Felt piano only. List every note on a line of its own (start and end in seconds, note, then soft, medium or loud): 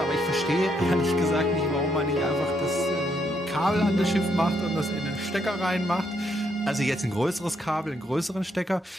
0.00 0.76 F2 soft
0.00 0.76 C5 soft
0.00 0.76 G5 soft
0.81 3.64 F2 soft
2.18 3.64 G#4 soft
2.18 3.64 C#5 soft
3.68 6.69 F2 soft
3.75 6.76 F3 soft
3.82 6.83 G#3 soft
3.89 6.90 G4 soft
3.97 6.98 C5 soft
4.03 7.05 G5 soft